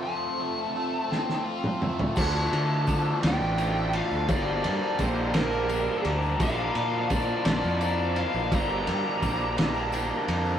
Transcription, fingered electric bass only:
X:1
M:6/8
L:1/16
Q:3/8=57
K:Gm
V:1 name="Fingered electric bass" clef=bass
z12 | D,,2 D,4 D,, A,,,4 D,, | G,,,2 G,, z B,,,6 D,,2 | B,,,2 B,,4 B,,, F,,4 B,,, |
G,,,2 G,, z B,,,6 F,,2 |]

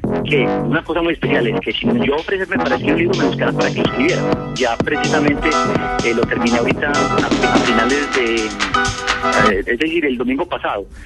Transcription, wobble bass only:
X:1
M:4/4
L:1/16
Q:"Swing 16ths" 1/4=126
K:Em
V:1 name="Wobble bass" clef=bass
E,,,2 G,,,4 z4 F,,,3 z2 E,,,- | E,,, z4 E,,2 E,,,3 F,,,3 G,,,2 E,,, | E,,,2 G,,,4 z4 F,,,3 z2 E,,,- | E,,, z4 E,,2 E,,,4 E,,,4 E,,, |
z16 |]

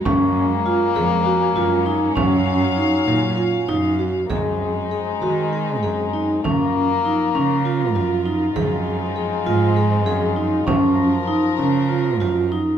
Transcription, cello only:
X:1
M:7/8
L:1/8
Q:1/4=99
K:Abmix
V:1 name="Cello" clef=bass
G,,3 F,, z G,,2 | G,,3 B,, z G,,2 | G,,3 E,2 G,,2 | G,,3 D,2 G,,2 |
G,,3 A,,2 G,,2 | G,,3 D,2 G,,2 |]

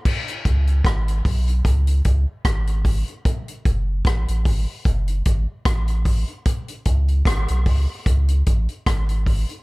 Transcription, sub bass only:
X:1
M:4/4
L:1/16
Q:"Swing 16ths" 1/4=75
K:C#phr
V:1 name="Sub bass" clef=bass
z2 C,,2 G,,,2 B,,,2 C,,2 C,, z G,,,3 z | z2 F,,,2 A,,, A,,, G,,, z F,,,2 G,,, z A,,,3 z | z2 C,,2 G,,, B,,, C,, z C,,2 A,,, z G,,,3 z |]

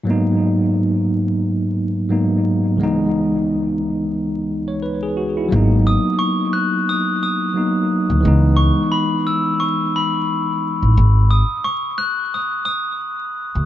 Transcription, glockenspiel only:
X:1
M:4/4
L:1/16
Q:"Swing 16ths" 1/4=88
K:G#m
V:1 name="Glockenspiel"
z16 | z16 | z2 d'2 c'2 f'2 d'2 d'3 z3 | z2 c'2 b2 e'2 c'2 b6 |
z2 d'2 c'2 f'2 d'2 d'3 z3 |]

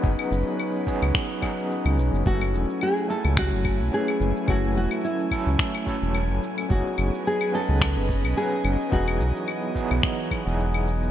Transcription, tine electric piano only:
X:1
M:4/4
L:1/16
Q:"Swing 16ths" 1/4=108
K:F#dor
V:1 name="Tine electric piano"
[F,B,CDG]6 [F,B,CDG]4 [F,B,CDG]6 | [F,A,CEA]6 [F,A,CEA] z4 z [F,A,CEB]4 | [F,A,CEA]6 [F,A,CEA]4 [F,A,CEA]6 | [F,B,CDG]6 [F,B,CDG] z4 z [F,B,CDB]4 |
[F,B,DEG]6 [F,B,DEG]4 z [F,B,DEG]4- [F,B,DEG] |]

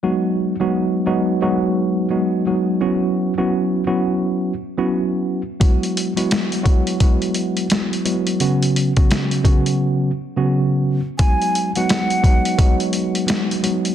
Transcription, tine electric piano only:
X:1
M:4/4
L:1/16
Q:"Swing 16ths" 1/4=86
K:G#m
V:1 name="Tine electric piano"
[F,G,B,DF]3 [F,G,B,DF]3 [F,G,B,DF]2 [F,G,B,DF]4 [F,G,B,DF]2 [F,G,B,DF]2 | [F,B,CEF]3 [F,B,CEF]3 [F,B,CEF]4 z [F,B,CEF]4 z | [F,G,B,EF]3 [F,G,B,EF]3 [F,G,B,EF]2 [F,G,B,EF]4 [F,G,B,EF]2 [F,G,B,EF]2 | [C,F,B,CF]3 [C,F,B,CF]3 [C,F,B,CF]4 z [C,F,B,CF]4 z |
[F,G,B,DF]3 [F,G,B,DF]3 [F,G,B,DF]2 [F,G,B,DF]4 [F,G,B,DF]2 [F,G,B,DF]2 |]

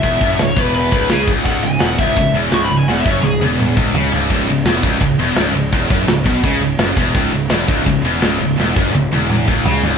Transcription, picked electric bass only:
X:1
M:4/4
L:1/8
Q:1/4=168
K:C#m
V:1 name="Picked electric bass" clef=bass
E,,, F,,, C,,, E,,,2 C,,, C,, C,,, | C,,, C,,, E,,, C,,, C,,, E,,, C,,, C,,, | E,,, F,,, C,,, E,,,2 C,,, C,, C,,, | C,,, C,,, E,,, C,,, C,,, E,,, C,,, C,,, |
E,,, F,,, C,,, B,,, C,, C,,, F,,, E,,, | C,,, C,,, E,,, C,,, C,,, E,,, C,,, C,,, | E,,, F,,, C,,, E,,,2 C,,, C,, C,,, |]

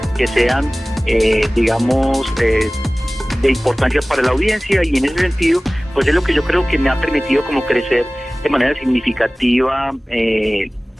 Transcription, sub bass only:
X:1
M:4/4
L:1/16
Q:1/4=128
K:Am
V:1 name="Sub bass" clef=bass
A,,, z2 A,,, z E,,2 C,, z E,,,4 C,, A,,2 | A,,, z2 A,,, z E,,2 C,, z E,,,4 C,, A,,2 | z16 | A,,, z2 A,,,8- A,,, z4 |
z16 |]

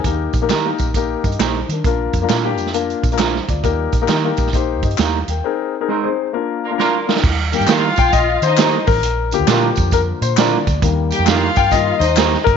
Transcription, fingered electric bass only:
X:1
M:4/4
L:1/16
Q:"Swing" 1/4=134
K:Eb
V:1 name="Fingered electric bass" clef=bass
E,,2 B,,,2 E,2 B,,,4 G,,2 B,,,2 E,2 | B,,,2 F,,2 B,,2 F,,4 B,,,4 D,,2 | E,,2 B,,,2 E,2 B,,,4 G,,2 E,,2 E,,2 | z16 |
E,,3 G,, E,2 B,,,2 B,,,2 E,4 =A,,,2 | B,,,3 D,, B,,2 F,,4 B,,4 D,,2 | E,,3 F,,3 G,,4 E,,4 G,,,2 |]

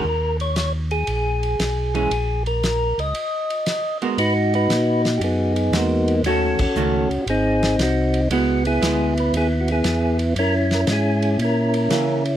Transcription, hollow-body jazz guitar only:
X:1
M:4/4
L:1/8
Q:"Swing" 1/4=116
K:Ebm
V:1 name="Hollow-body jazz guitar"
z6 z [_F,A,D] | z6 z [A,CGB] | [K:G#m] z6 [G,FA]2 | [D,=A,CF] z [D,A,CF] z4 z |
[G,B,E] z [G,B,E] z4 z | z6 [E,A,C] z |]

